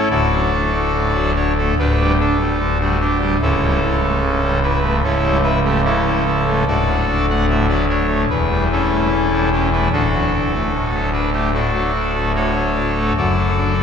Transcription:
0.11 D1 D2 F#4 A4 D5
0.32 F#3
0.54 D4
0.74 A3
0.95 A2
1.15 F#3
1.35 D4 C#5
1.57 A3 A4
1.78 D1 D2 D4 G4 B4
2.00 G3
2.20 D4 A4
2.40 G3
2.59 D3
2.80 G3 F#4
3.00 D4 G4
3.21 G3
3.41 C#1 C#2 C#4 E4 A4
3.62 G3
3.81 E4
4.02 A3
4.21 C#3
4.42 G3
4.63 E4 B4
4.83 A3
5.03 C#1 C#2 C#4 E4 A4
5.23 G3
5.42 E4 B4
5.64 A3 G4
5.84 C#3 C#4 E4 A4
6.06 G3
6.26 E4
6.47 A3
6.67 D1 D2 F#4 A4 D5
6.88 F#3
7.08 D4
7.29 A3 F#5
7.49 A2 E5
7.69 F#3 D5
7.89 D4 C#5
8.08 A3
8.29 E1 E2 B4
8.51 G3
8.72 C#4 E4 A4
8.92 A3
9.12 E3
9.32 G3
9.52 C#4 G4
9.72 A3 B4
9.92 D1 D2 D4 F#4 A4
10.14 F#3
10.34 D4
10.53 A3
10.73 A2
10.93 F#3
11.12 D4 B4
11.32 A3 G4
11.53 A2 D4 F#4 A4
11.74 F#3
11.94 D4
12.14 A3
12.35 A2 F#4 A4 C#5
12.54 F#3
12.76 D4
12.98 A3
13.17 F#1 F#2 F#4 A4 D5
13.36 F#3
13.57 D4
13.77 A3

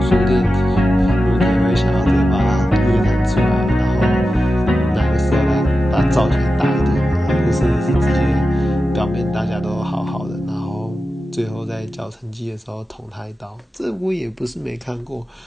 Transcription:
Already playing: F#3 A#3 C#4
0.11 F#1 F#2 F#3 A#3 C#4
0.43 F#1 F#3 A#3 C#4
0.76 G#1 F#2 F#3 A#3 C#4
1.08 A#1 F#3 A#3 C#4
1.40 F#2 F#3 A#3 C#4
1.73 A#1 F#3 A#3 C#4
2.05 C#2 F#2 F#3 A#3 C#4
2.38 C2 F#3 A#3 C#4
2.71 G#1 G#2 F#3 B3 D#4
3.04 G#1 F#3 B3 D#4
3.36 A#1 G#2 F#3 B3 D#4
3.69 B1 F#3 B3 D#4
4.01 G#2 F#3 B3 D#4
4.33 B1 F#3 B3 D#4
4.66 D#2 G#2 F#3 B3 D#4
4.99 C#2 F3 G#3 C4
5.32 C#3 F3 G#3 C4
5.64 C#2 F3 G#3 C4
5.97 A#1 C#3 F3 G#3 C4
6.30 C2 F3 G#3 C4
6.63 C#3 F3 G#3 C4
6.80 C#2
6.95 C#2 F3 G#3 C4
7.12 F2
7.28 D#2 C#3 F3 G#3 C4
7.61 C2 F3 G#3 C4
7.88 C#3
7.94 C#2 F3
8.02 G#3
8.07 C4

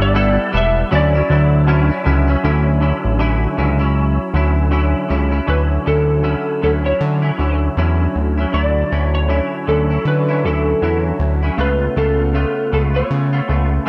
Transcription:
Already playing: G1 G3 B3 E4 A4
0.02 D5
0.14 G3 B3 E4 A4
0.52 E1 G3 B3 E4 A4
0.57 E5
0.91 D2 D3 F#3 C#4 E4
0.95 D5
1.14 F#3 C#4 E4
1.29 D2 D3 F#3 E4
1.67 D3 F#3 C#4 E4
1.89 F#3 C#4 E4
2.04 C#2 D3 F#3 C#4 E4
2.27 F#3 C#4 E4
2.43 D2 D3 F#3 C#4 E4
2.80 D3 F#3 C#4 E4
3.04 A1
3.19 D3 F#3 C#4 E4
3.57 C#2 D3 F#3 C#4 E4
3.79 F#3 C#4 E4
4.34 D2 D3 F#3 C#4 E4
4.71 D3 F#3 C#4 E4
5.08 C#2 D3 F#3 C#4 E4
5.31 F#3 C#4 E4
5.46 D2 D3 F#3 C#4 E4 B4
5.85 D2 D3 F#3 C#4 E4 A4
6.23 D3 F#3 C#4 E4
6.61 D2 D3 F#3 C#4 E4 A4
6.84 F#3 C#4 E4 C#5
7.01 D3
7.22 F#3 C#4 E4
7.38 D2 D3 F#3 C#4 E4
7.77 E2 D3 F#3 C#4 E4
8.15 D2
8.38 F#3 C#4 E4
8.52 D2 D3 F#3 E4 D5
8.91 D2 D3 F#3 C#4 E4
9.15 C#5
9.28 D3 F#3 C#4 E4
9.67 D2 D3 F#3 C#4 E4 A4
9.90 F#3 C#4 E4
10.05 D3 B4
10.29 F#3 C#4 E4
10.44 D2 D3 F#3 C#4 E4 A4
10.82 E2 D3 F#3 C#4 E4
11.19 D2
11.43 F#3 C#4 E4
11.57 C#2 C#3 A3 B3 F4 B4
11.96 C#2 C#3 A3 B3 F4 A4
12.34 C#3 A3 B3 F4
12.72 C#2 C#3 A3 B3 F4 A4
12.94 A3 B3 F4 C#5
13.11 C#3
13.33 A3 B3 F4
13.48 C#2 C#3 A3 B3 F4

